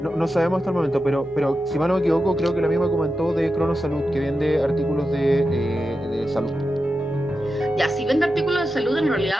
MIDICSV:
0, 0, Header, 1, 2, 480
1, 0, Start_track
1, 0, Key_signature, 4, "minor"
1, 0, Tempo, 643777
1, 1279, Time_signature, 3, 2, 24, 8
1, 2235, Tempo, 612245
1, 6075, Tempo, 633580
1, 7149, End_track
2, 0, Start_track
2, 0, Title_t, "Harp"
2, 0, Program_c, 0, 46
2, 0, Note_on_c, 0, 36, 64
2, 0, Note_on_c, 0, 68, 59
2, 0, Note_on_c, 0, 80, 69
2, 70, Note_on_c, 0, 75, 53
2, 76, Note_on_c, 0, 78, 74
2, 196, Note_on_c, 0, 48, 61
2, 309, Note_off_c, 0, 78, 0
2, 318, Note_on_c, 0, 78, 68
2, 437, Note_off_c, 0, 68, 0
2, 446, Note_on_c, 0, 68, 62
2, 555, Note_off_c, 0, 75, 0
2, 558, Note_off_c, 0, 78, 0
2, 563, Note_on_c, 0, 75, 59
2, 567, Note_on_c, 0, 78, 63
2, 675, Note_off_c, 0, 48, 0
2, 684, Note_on_c, 0, 48, 69
2, 747, Note_off_c, 0, 80, 0
2, 794, Note_off_c, 0, 78, 0
2, 802, Note_on_c, 0, 78, 61
2, 914, Note_off_c, 0, 68, 0
2, 923, Note_on_c, 0, 68, 63
2, 1021, Note_off_c, 0, 75, 0
2, 1026, Note_off_c, 0, 78, 0
2, 1030, Note_on_c, 0, 75, 57
2, 1035, Note_on_c, 0, 78, 69
2, 1140, Note_off_c, 0, 48, 0
2, 1149, Note_on_c, 0, 48, 58
2, 1270, Note_on_c, 0, 37, 81
2, 1273, Note_on_c, 0, 73, 75
2, 1295, Note_off_c, 0, 48, 0
2, 1296, Note_off_c, 0, 75, 0
2, 1298, Note_off_c, 0, 36, 0
2, 1298, Note_off_c, 0, 78, 0
2, 1377, Note_off_c, 0, 68, 0
2, 1386, Note_on_c, 0, 68, 64
2, 1523, Note_off_c, 0, 73, 0
2, 1530, Note_on_c, 0, 73, 63
2, 1534, Note_on_c, 0, 76, 92
2, 1640, Note_on_c, 0, 44, 60
2, 1750, Note_off_c, 0, 76, 0
2, 1759, Note_on_c, 0, 76, 75
2, 1867, Note_off_c, 0, 68, 0
2, 1876, Note_on_c, 0, 68, 75
2, 1976, Note_off_c, 0, 73, 0
2, 1983, Note_off_c, 0, 76, 0
2, 1985, Note_on_c, 0, 73, 59
2, 1992, Note_on_c, 0, 76, 59
2, 2095, Note_off_c, 0, 44, 0
2, 2104, Note_on_c, 0, 44, 73
2, 2207, Note_off_c, 0, 76, 0
2, 2216, Note_on_c, 0, 76, 78
2, 2333, Note_off_c, 0, 68, 0
2, 2343, Note_on_c, 0, 68, 65
2, 2457, Note_off_c, 0, 73, 0
2, 2462, Note_off_c, 0, 76, 0
2, 2467, Note_on_c, 0, 73, 66
2, 2472, Note_on_c, 0, 76, 70
2, 2574, Note_off_c, 0, 44, 0
2, 2583, Note_on_c, 0, 44, 62
2, 2697, Note_off_c, 0, 73, 0
2, 2701, Note_on_c, 0, 28, 80
2, 2706, Note_on_c, 0, 73, 81
2, 2710, Note_on_c, 0, 40, 80
2, 2734, Note_off_c, 0, 44, 0
2, 2740, Note_off_c, 0, 37, 0
2, 2815, Note_off_c, 0, 68, 0
2, 2824, Note_on_c, 0, 68, 58
2, 2935, Note_off_c, 0, 73, 0
2, 2939, Note_off_c, 0, 76, 0
2, 2944, Note_on_c, 0, 73, 61
2, 2949, Note_on_c, 0, 76, 93
2, 3070, Note_on_c, 0, 52, 65
2, 3177, Note_off_c, 0, 76, 0
2, 3187, Note_on_c, 0, 76, 82
2, 3305, Note_off_c, 0, 68, 0
2, 3314, Note_on_c, 0, 68, 78
2, 3427, Note_off_c, 0, 73, 0
2, 3428, Note_off_c, 0, 76, 0
2, 3434, Note_on_c, 0, 73, 67
2, 3440, Note_on_c, 0, 76, 68
2, 3550, Note_off_c, 0, 52, 0
2, 3560, Note_on_c, 0, 52, 77
2, 3660, Note_off_c, 0, 76, 0
2, 3669, Note_on_c, 0, 76, 78
2, 3793, Note_off_c, 0, 68, 0
2, 3803, Note_on_c, 0, 68, 75
2, 3904, Note_off_c, 0, 73, 0
2, 3910, Note_off_c, 0, 76, 0
2, 3913, Note_on_c, 0, 73, 66
2, 3920, Note_on_c, 0, 76, 79
2, 4036, Note_off_c, 0, 52, 0
2, 4045, Note_on_c, 0, 52, 69
2, 4156, Note_on_c, 0, 30, 81
2, 4157, Note_off_c, 0, 73, 0
2, 4163, Note_on_c, 0, 42, 85
2, 4170, Note_on_c, 0, 73, 73
2, 4174, Note_off_c, 0, 28, 0
2, 4178, Note_off_c, 0, 40, 0
2, 4183, Note_off_c, 0, 76, 0
2, 4185, Note_off_c, 0, 68, 0
2, 4186, Note_off_c, 0, 52, 0
2, 4293, Note_on_c, 0, 69, 72
2, 4393, Note_off_c, 0, 73, 0
2, 4402, Note_on_c, 0, 73, 63
2, 4404, Note_on_c, 0, 75, 102
2, 4526, Note_on_c, 0, 49, 63
2, 4644, Note_off_c, 0, 75, 0
2, 4653, Note_on_c, 0, 75, 79
2, 4763, Note_off_c, 0, 69, 0
2, 4772, Note_on_c, 0, 69, 81
2, 4874, Note_off_c, 0, 73, 0
2, 4880, Note_off_c, 0, 75, 0
2, 4884, Note_on_c, 0, 73, 62
2, 4889, Note_on_c, 0, 75, 76
2, 4997, Note_off_c, 0, 49, 0
2, 5004, Note_on_c, 0, 49, 85
2, 5009, Note_on_c, 0, 63, 69
2, 5112, Note_off_c, 0, 75, 0
2, 5122, Note_on_c, 0, 75, 73
2, 5234, Note_off_c, 0, 69, 0
2, 5243, Note_on_c, 0, 69, 74
2, 5355, Note_off_c, 0, 73, 0
2, 5358, Note_off_c, 0, 75, 0
2, 5363, Note_on_c, 0, 73, 71
2, 5369, Note_on_c, 0, 75, 75
2, 5466, Note_off_c, 0, 49, 0
2, 5470, Note_off_c, 0, 63, 0
2, 5475, Note_on_c, 0, 49, 74
2, 5480, Note_on_c, 0, 63, 74
2, 5595, Note_on_c, 0, 32, 81
2, 5598, Note_on_c, 0, 44, 89
2, 5602, Note_on_c, 0, 72, 76
2, 5618, Note_off_c, 0, 30, 0
2, 5619, Note_off_c, 0, 49, 0
2, 5623, Note_off_c, 0, 42, 0
2, 5623, Note_off_c, 0, 69, 0
2, 5623, Note_off_c, 0, 73, 0
2, 5713, Note_on_c, 0, 68, 69
2, 5833, Note_off_c, 0, 72, 0
2, 5843, Note_on_c, 0, 72, 67
2, 5846, Note_on_c, 0, 78, 102
2, 5956, Note_on_c, 0, 51, 66
2, 6063, Note_off_c, 0, 78, 0
2, 6073, Note_on_c, 0, 78, 83
2, 6183, Note_off_c, 0, 68, 0
2, 6192, Note_on_c, 0, 68, 78
2, 6305, Note_off_c, 0, 72, 0
2, 6309, Note_off_c, 0, 78, 0
2, 6314, Note_on_c, 0, 72, 63
2, 6318, Note_on_c, 0, 78, 74
2, 6422, Note_off_c, 0, 63, 0
2, 6424, Note_off_c, 0, 51, 0
2, 6430, Note_on_c, 0, 51, 81
2, 6434, Note_on_c, 0, 63, 74
2, 6551, Note_off_c, 0, 78, 0
2, 6560, Note_on_c, 0, 78, 77
2, 6673, Note_off_c, 0, 68, 0
2, 6682, Note_on_c, 0, 68, 71
2, 6793, Note_off_c, 0, 72, 0
2, 6796, Note_off_c, 0, 78, 0
2, 6801, Note_on_c, 0, 72, 73
2, 6807, Note_on_c, 0, 78, 77
2, 6916, Note_off_c, 0, 63, 0
2, 6921, Note_off_c, 0, 51, 0
2, 6925, Note_on_c, 0, 63, 65
2, 6930, Note_on_c, 0, 51, 61
2, 7030, Note_on_c, 0, 33, 85
2, 7036, Note_on_c, 0, 45, 88
2, 7039, Note_on_c, 0, 73, 75
2, 7053, Note_off_c, 0, 32, 0
2, 7055, Note_off_c, 0, 44, 0
2, 7058, Note_off_c, 0, 72, 0
2, 7058, Note_off_c, 0, 75, 0
2, 7059, Note_off_c, 0, 63, 0
2, 7059, Note_off_c, 0, 68, 0
2, 7060, Note_off_c, 0, 78, 0
2, 7062, Note_off_c, 0, 51, 0
2, 7149, Note_off_c, 0, 33, 0
2, 7149, Note_off_c, 0, 45, 0
2, 7149, Note_off_c, 0, 73, 0
2, 7149, End_track
0, 0, End_of_file